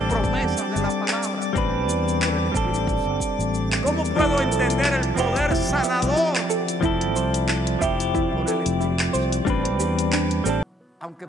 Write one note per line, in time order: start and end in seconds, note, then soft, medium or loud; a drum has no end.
0.00 0.35 A1 medium
0.00 1.51 G3 medium
0.00 1.52 C4 medium
0.00 1.53 D4 medium
0.00 1.54 A4 medium
0.00 10.63 D5 medium
0.00 10.63 D6 medium
0.10 kick loud
0.10 shaker soft
0.24 kick loud
0.24 shaker soft
0.43 0.53 E2 medium
0.57 shaker medium
0.76 0.86 G1 medium
0.76 shaker soft
0.90 shaker soft
1.08 clap medium
1.23 shaker medium
1.42 shaker soft
1.53 1.89 A1 medium
1.53 2.50 G3 medium
1.53 2.51 C4 medium
1.53 2.51 D4 medium
1.53 kick loud
1.53 shaker soft
1.58 2.52 B4 medium
1.89 2.49 E2 medium
1.89 shaker medium
2.08 shaker soft
2.22 clap medium
2.22 shaker soft
2.52 2.99 A1 medium
2.52 4.15 G3 medium
2.52 4.16 C4 medium
2.52 4.16 D4 medium
2.52 kick loud
2.52 shaker medium
2.57 4.17 A4 medium
2.74 shaker soft
2.87 kick loud
2.87 shaker soft
3.06 3.16 G1 medium
3.20 kick medium
3.20 shaker medium
3.39 3.80 A1 medium
3.39 shaker soft
3.54 shaker soft
3.72 clap medium
3.86 4.12 E2 medium
3.86 shaker medium
4.05 shaker soft
4.16 4.52 F1 medium
4.16 5.13 F3 medium
4.16 5.14 C4 medium
4.16 4.39 E4 loud
4.16 5.15 E4 medium
4.16 kick loud
4.16 shaker soft
4.21 5.16 A4 medium
4.38 closed hi-hat soft
4.52 5.12 C2 medium
4.52 4.82 A4 medium
4.52 shaker medium
4.70 closed hi-hat soft
4.70 shaker soft
4.84 5.17 E4 loud
4.84 clap medium
4.84 shaker soft
5.03 closed hi-hat soft
5.15 5.62 F1 medium
5.15 6.78 F3 medium
5.15 6.79 C4 medium
5.15 6.80 E4 medium
5.15 5.50 C5 medium
5.15 shaker medium
5.19 6.80 G4 medium
5.36 kick loud
5.36 closed hi-hat soft
5.36 shaker soft
5.51 5.71 E4 loud
5.51 kick loud
5.51 shaker soft
5.70 5.80 C2 medium
5.84 6.16 E5 medium
5.84 shaker medium
6.02 6.13 C2 loud
6.02 closed hi-hat soft
6.02 shaker soft
6.17 6.47 E4 medium
6.17 shaker soft
6.35 clap medium
6.35 closed hi-hat soft
6.50 6.80 A4 loud
6.50 shaker medium
6.68 closed hi-hat soft
6.68 shaker soft
6.81 7.16 F1 medium
6.81 7.77 F3 medium
6.81 7.78 C4 medium
6.81 7.03 E4 loud
6.81 7.79 E4 medium
6.81 kick loud
6.81 shaker soft
6.85 7.80 A4 medium
7.01 closed hi-hat soft
7.16 7.76 C2 medium
7.16 7.46 C5 loud
7.16 shaker medium
7.34 closed hi-hat medium
7.34 shaker soft
7.48 7.80 E4 loud
7.48 clap medium
7.48 shaker soft
7.67 closed hi-hat soft
7.79 8.26 F1 loud
7.79 9.42 F3 medium
7.79 9.43 C4 medium
7.79 9.43 E4 medium
7.79 8.13 E5 medium
7.79 kick loud
7.79 shaker medium
7.83 9.44 G4 medium
8.00 closed hi-hat medium
8.00 shaker soft
8.14 8.35 E4 loud
8.14 kick loud
8.14 shaker soft
8.33 8.44 C2 medium
8.48 8.68 A4 medium
8.48 shaker medium
8.66 9.08 F1 medium
8.66 closed hi-hat medium
8.66 shaker soft
8.80 9.01 E4 medium
8.80 shaker soft
8.99 clap medium
8.99 closed hi-hat soft
9.13 9.40 C2 medium
9.13 9.45 C5 loud
9.13 shaker medium
9.32 closed hi-hat medium
9.32 shaker soft
9.45 9.80 A1 loud
9.45 10.41 G3 medium
9.45 10.42 C4 medium
9.45 9.66 D4 loud
9.45 10.43 D4 medium
9.45 kick loud
9.45 shaker soft
9.50 10.44 B4 medium
9.65 closed hi-hat soft
9.80 10.40 E2 medium
9.80 10.10 G4 medium
9.80 shaker medium
9.99 closed hi-hat medium
9.99 shaker soft
10.12 10.44 D4 loud
10.12 clap medium
10.12 shaker soft
10.31 closed hi-hat soft
10.44 10.63 A1 medium
10.44 10.63 G3 medium
10.44 10.63 C4 medium
10.44 10.63 D4 medium
10.44 10.63 A4 medium
10.44 shaker medium
10.49 10.63 A4 medium